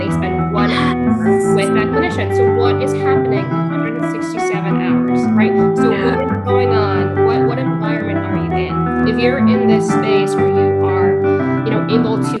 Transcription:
\new Staff \with { instrumentName = "Clean electric guitar" } { \time 12/8 \key g \major \tempo 4. = 117 << { e'8 fis'4 b4 fis'8 r8 g'4 c'4 a'8 | r8 g'4 d'4 g'8 r8 e'4 d'4 e'8~ | e'8 fis'4 b4 fis'8 r8 g'4 c'4 a'8 | r8 g'4 d'4 g'8 r8 e'4 d'4 e'8~ |
e'8 fis'4 b4 fis'8 r8 g'4 <g d' g'>8 g'4 | g'8 d'4 g'4 d'8 e'8 d'2~ d'8 | } \\ { e,4 e4 b,4 a,4 e4 e,4 | g,4 d4 g,4 c4 e2 | r4 e4 b,4 a,4 e4 e,4 | g,4 d4 g,4 c4 e4 g,4 |
e,4 e4 b,4 a,4 e8 d4 g8 | g,2 g,4 c4 e8 b,8 c8 d8 | } >> }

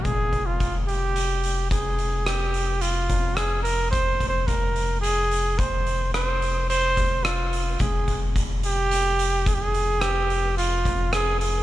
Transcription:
<<
  \new Staff \with { instrumentName = "Trumpet" } { \time 7/4 \key f \minor \tempo 4 = 108 aes'8. f'8. g'4. aes'4 g'4 f'4 aes'8 bes'8 | \tuplet 3/2 { c''4 c''8 } bes'4 aes'4 c''4 c''4 c''4 f'4 | aes'8. r8. g'4. aes'32 g'32 aes'8. g'4 f'4 aes'8 aes'8 | }
  \new Staff \with { instrumentName = "Analog synth bass" } { \clef bass \time 7/4 \key f \minor f,,1.~ f,,4~ | f,,1.~ f,,4 | f,,1.~ f,,4 | }
  \new DrumStaff \with { instrumentName = "Drums" } \drummode { \time 7/4 <hh bd>8 <hh bd>8 <hh bd>8 hh8 hh8 hh8 <hh bd>8 hh8 <hh ss>8 hh8 hh8 <hh bd>8 <hh ss>8 hh8 | <hh bd>8 <hh bd>8 <hh bd>8 hh8 hh8 hh8 <hh bd>8 hh8 <hh ss>8 hh8 hh8 <hh bd>8 <hh ss>8 hh8 | <hh bd>8 <hh bd>8 <hh bd>8 hh8 hh8 hh8 <hh bd>8 hh8 <hh ss>8 hh8 hh8 <hh bd>8 <hh ss>8 hh8 | }
>>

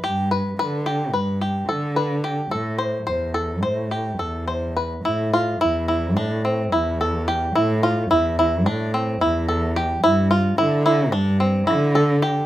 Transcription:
<<
  \new Staff \with { instrumentName = "Five-string banjo" } { \time 9/8 \key a \minor \tempo 4. = 72 g'8 b'8 b'8 g'8 b'8 g'8 a'8 b'8 g'8 | a'8 c''8 c''8 a'8 c''8 g'8 a'8 c''8 b'8 | e'8 f'8 e'8 e'8 d'8 c'8 e'8 a'8 g'8 | e'8 f'8 e'8 e'8 d'8 c'8 e'8 a'8 g'8 |
e'8 f'8 e'8 e'8 d'8 c'8 e'8 a'8 g'8 | }
  \new Staff \with { instrumentName = "Cello" } { \clef bass \time 9/8 \key a \minor g,4 d4 g,4 d4. | a,4 e,4 a,4 e,4. | a,4 e,4 a,4 e,4. | a,4 e,4 a,4 e,4. |
g,4 d4 g,4 d4. | }
>>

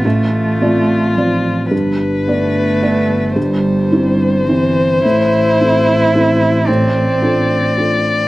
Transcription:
<<
  \new Staff \with { instrumentName = "Violin" } { \time 3/4 \key f \lydian \tempo 4 = 109 f'2. | b'2. | c''2.~ | c''2. |
d''2. | }
  \new Staff \with { instrumentName = "Felt piano" } { \time 3/4 \key f \lydian a,,4 <c' f' d''>4 <c' f' d''>4 | g,4 <b d' d''>4 <b d' d''>4 | g,4 <c' e' c''>4 <c' e' c''>4 | a,4 <c' e' a'>4 <c' e' a'>4 |
a,4 <d' f' a'>4 <d' f' a'>4 | }
  \new Staff \with { instrumentName = "Cello" } { \time 3/4 \key f \lydian a2 f4 | r4 a2 | g2 e4 | e'2. |
c'2. | }
  \new Staff \with { instrumentName = "Double bass" } { \clef bass \time 3/4 \key f \lydian a,,2. | g,,2.~ | g,,2. | a,,2.~ |
a,,2. | }
>>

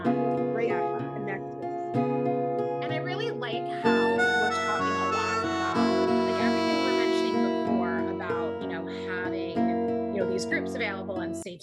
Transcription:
<<
  \new Staff \with { instrumentName = "Harmonica" } { \time 12/8 \key fis \mixolydian \tempo 4. = 63 r1. | a''8 fis''8 e''8 cis''8 a'8 fis'8 e'8 e'2~ e'8~ | e'8 r1 r4. | }
  \new Staff \with { instrumentName = "Steel-string acoustic guitar" } { \time 12/8 \key fis \mixolydian << { <b eis' gis'>8 eis'8 gis'4. eis'8 <b eis' gis'>8 eis'8 gis'4. eis'8 | <ais e' ais'>8 e'2 e'8 ais8 ais8 ais4. ais8 | ais8 e'8 ais'4. e'8 <ais e' ais'>8 e'8 ais'4. e'8 | } \\ { cis4. cis4. cis4. cis4. | fis,4. fis,4. fis,4. fis,4. | fis,4. fis,4. fis,4. fis,4. | } >> }
>>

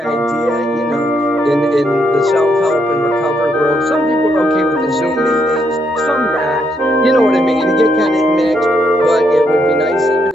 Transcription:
<<
  \new Staff \with { instrumentName = "Flute" } { \time 4/4 \key bes \major \tempo 4 = 71 d'''8 bes''8 d'''8 bes''8 d'''8 bes''8 d'''8 bes''8 | ees'''8 bes''8 ees'''8 bes''8 ees'''8 bes''8 ees'''8 bes''8 | c'''8 g''8 c'''8 g''8 d'''8 bes''8 g''8 a''8 | }
  \new Staff \with { instrumentName = "Oboe" } { \time 4/4 \key bes \major f''8 d''8 f''8 d''8 f''8 d''8 f''8 d''8 | g''8 bes''8 g''8 bes''8 g''8 bes''8 g''8 bes''8 | g''8 c'''8 g''8 c'''8 f''8 d''8 f''8 g''8 | }
  \new Staff \with { instrumentName = "Clarinet" } { \time 4/4 \key bes \major bes'8 d''8 bes'8 d''8 bes'8 d''8 bes'8 d''8 | bes'8 ees''8 bes'8 ees''8 bes'8 ees''8 bes'8 ees''8 | c''8 ees''8 c''8 ees''8 bes'8 d''8 c''8 ees''8 | }
  \new Staff \with { instrumentName = "French horn" } { \time 4/4 \key bes \major bes4 d'4 g'4 f'4 | ees'4. c'8 bes4. r8 | c'4 ees'4 a'4. g'8 | }
  \new Staff \with { instrumentName = "Bassoon" } { \clef bass \time 4/4 \key bes \major bes,4 bes,4 bes,4 bes,4 | ees,4 ees,4 ees,4 ees,4 | ees,4 ees,4 f,4 f,4 | }
>>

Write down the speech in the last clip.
idea, you know, in in the self help and recovery world. Some people are okay with the Zoom meetings, some not. You know what I mean? You get kind of mixed, but it would be nice, even